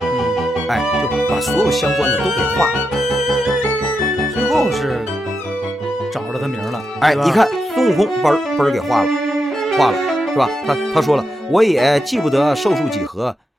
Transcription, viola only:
0.00 0.74 B4 medium
0.75 1.10 D5 loud
1.10 1.46 B4 medium
1.47 1.82 B4 loud
1.83 2.20 C#5 loud
2.19 2.90 A#4 loud
2.91 3.65 B4 loud
3.63 4.01 A4 loud
3.99 4.35 F#4 medium
4.36 4.74 B4 loud
4.72 5.09 A4 medium
5.07 5.43 G4 medium
5.43 5.80 B4 medium
5.80 6.18 B4 medium
6.18 7.12 A4 medium
7.33 7.53 A4 medium
7.51 7.72 F#4 medium
7.71 7.90 E4 medium
7.89 8.09 D4 medium
8.08 8.26 F#4 medium
8.27 8.45 E4 medium
8.45 8.52 D4 medium
8.62 8.81 C#4 medium
8.81 9.52 D4 medium
9.53 10.27 C#4 medium
10.25 10.65 D4 medium
10.64 11.39 A3 medium
11.39 11.58 A3 medium
11.77 11.84 D4 medium
11.95 12.02 D4 soft
12.14 12.22 D4 soft
12.34 12.41 D4 medium
12.71 12.78 D4 soft
12.87 12.95 D4 medium

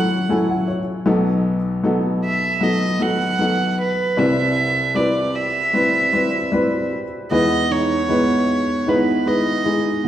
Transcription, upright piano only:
0.00 1.03 F#1 medium
0.00 1.03 F#2 medium
0.00 0.29 F#3 medium
0.00 0.30 C#4 medium
0.00 0.30 E4 medium
0.00 0.31 A4 medium
0.29 0.78 F#3 medium
0.29 0.79 C#4 medium
0.29 0.79 E4 medium
0.29 0.79 A4 medium
0.29 0.48 G#5 medium
0.49 0.67 F#5 medium
0.68 1.04 C#5 medium
1.06 4.13 B1 medium
1.06 4.13 B2 medium
1.06 1.55 F#3 medium
1.06 1.55 B3 medium
1.06 1.56 D#4 medium
1.06 1.56 A4 medium
1.83 2.33 F#3 medium
1.83 2.33 B3 medium
1.83 2.33 D#4 medium
1.83 2.34 A4 medium
2.61 2.86 F#3 medium
2.61 2.86 B3 medium
2.61 2.86 D#4 medium
2.61 2.86 A4 medium
2.99 3.25 F#3 medium
2.99 3.25 B3 soft
2.99 3.25 D#4 soft
2.99 3.25 A4 medium
3.39 3.88 F#3 medium
3.39 3.89 B3 soft
3.39 3.89 D#4 soft
3.39 3.89 A4 medium
4.17 7.28 C2 soft
4.17 7.28 C3 soft
4.17 4.67 G3 medium
4.17 4.67 C4 medium
4.17 4.67 E4 medium
4.17 4.67 B4 medium
4.94 5.45 G3 medium
4.94 5.45 C4 soft
4.94 5.45 E4 soft
4.94 5.45 B4 medium
5.73 5.98 G3 medium
5.73 5.99 C4 soft
5.73 5.99 E4 soft
5.73 5.99 B4 medium
6.13 6.38 G3 medium
6.13 6.38 C4 soft
6.13 6.38 E4 soft
6.13 6.39 B4 medium
6.52 7.02 G3 medium
6.52 7.03 C4 medium
6.52 7.03 E4 medium
6.52 7.03 B4 medium
7.31 10.08 E2 soft
7.31 10.08 E3 soft
7.31 7.81 G#3 medium
7.31 7.81 D#4 medium
7.31 7.81 E4 medium
7.31 7.81 B4 medium
8.08 8.58 G#3 medium
8.08 8.58 D#4 soft
8.08 8.59 E4 soft
8.08 8.59 B4 medium
8.86 9.12 G#3 medium
8.86 9.12 D#4 medium
8.86 9.12 E4 medium
8.86 9.12 B4 medium
9.26 9.51 G#3 medium
9.26 9.51 D#4 soft
9.26 9.51 E4 soft
9.26 9.51 B4 medium
9.64 10.08 G#3 medium
9.64 10.08 D#4 soft
9.64 10.08 E4 soft
9.64 10.08 G#4 medium

